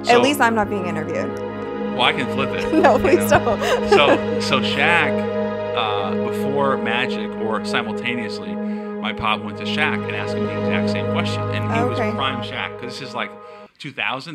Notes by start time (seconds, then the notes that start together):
Already playing: G#1 G#3 C#4 F4 G#4 A#4 B4 G#5
0.87 D#5
9.16 G#1 G#3
9.28 G#4
9.41 A#4
9.52 B4
9.64 D#5